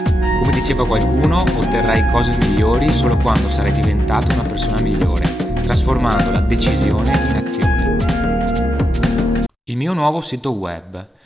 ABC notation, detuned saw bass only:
X:1
M:4/4
L:1/16
Q:"Swing 16ths" 1/4=127
K:Ebdor
V:1 name="Detuned saw bass" clef=bass
E,,,8 D,,2 E,,,6- | E,,,8 D,,8- | D,,4- D,, z E,,,6 z2 E,,, E,,, | E,,,8 D,,6 z2 |
E,,,8 D,,2 E,,,6 |]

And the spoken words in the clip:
Come diceva qualcuno, otterrai cose migliori solo quando sarai diventato una persona migliore, trasformando la decisione in azione. Il mio nuovo sito web.